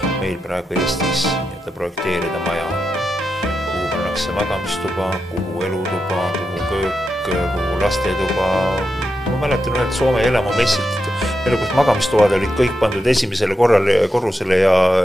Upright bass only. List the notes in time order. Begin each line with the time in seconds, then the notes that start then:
0.03 C2
0.76 C2
1.00 C2
1.24 C2
2.70 G2
3.43 D2
4.64 F2
5.37 G2
6.59 D2
7.31 C2
8.53 C2
9.26 C2
10.48 G2
11.21 D2
12.42 D2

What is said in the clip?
meil praegu Eestis nii-öelda projekteerida maja, kuhu pannakse magamistuba, kuhu elutuba, kuhu köök, kuhu lastetuba, ma mäletan ühelt Soome elamu messilt, et meil kus magamistoad olid kõik pandud esimesele korrale, korrusele ja